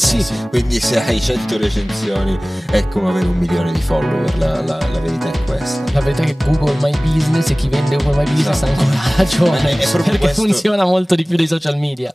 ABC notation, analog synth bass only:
X:1
M:4/4
L:1/16
Q:1/4=113
K:F#dor
V:1 name="Analog synth bass" clef=bass
A,,, A,,, A,,2 A,,,2 A,,2 A,,, A,,, A,,2 A,,,2 A,,2 | F,,, F,,, F,,2 F,,,2 F,,2 F,,, F,,, F,,2 F,,,2 B,,2- | B,, B,,, B,,2 B,,,2 B,,2 B,,, B,,, B,,2 B,,,2 B,,2 | B,,, B,,, B,,2 B,,,2 B,,2 B,,, B,,, B,,2 B,,,2 B,,2 |
A,,, A,,, A,,2 A,,,2 A,,2 A,,, A,,, A,,2 z4 |]